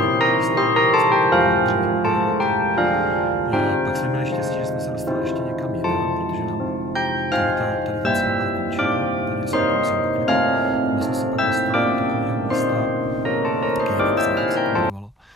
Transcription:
Already playing: E4 G4 C6
0.21 A#5
0.57 E4 G4 C6
0.76 A#5
0.94 A5
1.12 G5
1.32 F3 F5
2.05 F4 A4 A5
2.40 G5
2.77 D4 F4 A4 F5
3.53 C4 G5
4.32 F4 C5
5.07 C4 E4 C5
5.84 F3 A5
6.60 C4
6.95 G5 G6
7.32 C4 C5 F5 F6
8.05 G3 E5 E6
8.79 C4 D5 D6
9.53 C4 A#4 C5 C6
10.27 A3 F5 F6
11.01 C4 A4
11.38 E5 E6
11.74 A#3 D4 G4 D5 D6
12.50 C4 C5 C6
13.25 F4 A4 A#4 A#5
13.45 A4 A5
13.63 A#4 A#5
13.80 C5 C6
13.99 C4 E4 G4 D5 D6
14.17 E5 E6
14.37 F5 F6
14.57 G5 G6
14.75 F3 A5

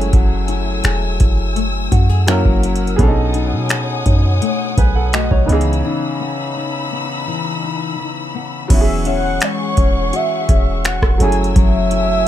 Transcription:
Already playing: F#1 F#3 G#3 A3 C#4 E4 F#4 G#4 G#5 E6
0.01 closed hi-hat
0.13 F#1 F#3 G#4, kick, closed hi-hat
0.48 E4, closed hi-hat
0.84 E1 G#4, finger snap, closed hi-hat
1.20 F#1 E4, kick, closed hi-hat
1.56 A3, closed hi-hat
1.92 F#2 F#4, kick, closed hi-hat
2.09 G#4
2.27 F#3 A#3 C#4 E4 A#4 F#5, finger snap, closed hi-hat
2.45 F#1, kick
2.63 E4, closed hi-hat
2.76 closed hi-hat
2.87 closed hi-hat
2.96 B1 B2 B3 C#4 G#4 C#5 F#5 G#5 D#6, kick, closed hi-hat
3.01 D4 A4
3.07 D#4
3.34 D#4, closed hi-hat
3.53 B2
3.69 G#4, finger snap, closed hi-hat
4.06 F#2 D#4, kick, closed hi-hat
4.41 A3, closed hi-hat
4.77 B1 G#4 B4 G#5, kick, closed hi-hat
4.96 A4 F#5
5.13 A3 F#4 D#5, finger snap, closed hi-hat
5.31 B1 C#5, kick
5.46 C#2 C#3 D#3 B3 C#4 D#4 B5 E6, closed hi-hat
5.50 E3 D#4 G#4
5.61 closed hi-hat
5.73 closed hi-hat
5.85 C#3 D#4
6.20 B3
6.56 D#4
6.92 B3
7.27 E3
7.63 D#4
7.99 E3
8.35 B3
8.68 E1 E3 F#3 B3 C#4 G#4 F#5 C#6, kick, closed hi-hat, crash
8.73 E4 F#4 E5
8.81 G#4
9.05 C#4 E5 F#5, closed hi-hat
9.41 G#3 C#5, finger snap, closed hi-hat
9.77 E1 C#4, kick, closed hi-hat
10.13 F#4 E5, closed hi-hat
10.49 E1 C#4 G#4, kick, closed hi-hat
10.85 F#4 F#5, finger snap, closed hi-hat
11.02 E1, kick, cross-stick
11.18 F#1 F#3 A3 C#4 G#5 E6, closed hi-hat
11.22 E4 G#4 G#5
11.32 closed hi-hat
11.44 closed hi-hat
11.56 F#1 F#3 E5, kick, closed hi-hat
11.91 E4, closed hi-hat

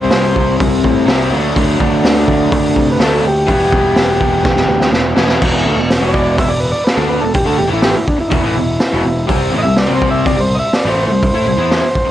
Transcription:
Already playing: C3 G3 C4 E4 C5
0.11 C2, snare, open hi-hat
0.36 C2, kick
0.60 C2, kick, open hi-hat
0.83 A2, kick
1.06 C2 C3 G3 C4, snare, open hi-hat
1.11 E4
1.30 D2 D3 F#3 A3
1.34 D4
1.56 D2, kick, open hi-hat
1.80 D2 D4, kick
2.03 D2, snare, open hi-hat
2.28 D2, kick
2.52 D2 D4, kick, open hi-hat
2.76 C3, kick
2.92 B4
2.99 D2 D3 F#3 A3 D4 A4, snare, open hi-hat
3.24 D2 G4
3.47 E1 E3 G3 B3, kick, open hi-hat
3.51 E4
3.72 E1, kick
3.96 E1, snare, open hi-hat
4.21 E1, kick
4.45 E1, kick, snare
4.57 snare
4.67 D2
4.81 snare
4.92 E1, snare
5.16 E1 G3 B3 E4, snare
5.20 E3
5.29 snare
5.40 E1 E2 B2 E3, kick, crash
5.66 D2 D3 A3
5.75 E1 E2 B2
5.90 snare, open hi-hat
6.00 E1 E2 B2 E3
6.08 C#5
6.13 D5, kick
6.38 E5, kick, open hi-hat
6.48 E1 E2 B2 D5
6.60 B4
6.71 D5
6.84 B4, snare, open hi-hat
6.96 D2 D3 A3 D4 A4
7.09 B4
7.21 E1 E2 B2 A4
7.34 G4, kick, open hi-hat
7.45 D2 D3 A3 A4
7.57 E1 E2 B2 G4
7.68 A2 E3 A3
7.72 A1 E4
7.82 G4, snare, open hi-hat
7.95 E4, muted picked electric bass stroke, muted overdriven electric guitar stroke
8.08 D4, kick
8.18 E4, muted overdriven electric guitar stroke, muted picked electric bass stroke
8.28 E1 E2 B2 D#4, kick, open hi-hat
8.32 E4
8.43 A1 A2 E3
8.56 E1 E2 B2
8.80 snare, open hi-hat
8.93 E1 E2 B2
9.04 E1 E2 B2
9.27 C2 C3 G3 C4, kick, open hi-hat
9.51 A1 A2 E3
9.58 D#5
9.63 C2 C3 G3 E5
9.76 D5, snare, open hi-hat
9.87 C2 C3 G3 C4
9.95 C5
10.02 kick
10.11 E5
10.26 D5, kick, open hi-hat
10.36 C2 C3 G3 C5
10.55 D#5
10.59 E5
10.73 D5, snare, open hi-hat
10.85 A1 A2 E3 A3
10.89 C5
11.02 B4
11.07 C2 C3 G3 C5
11.23 kick, open hi-hat
11.33 A2 A3 E4
11.45 C2 C3 G3
11.57 E2 E3 B3 E4
11.71 snare, open hi-hat
11.83 muted overdriven electric guitar stroke, muted picked electric bass stroke
11.95 kick
12.07 muted overdriven electric guitar stroke

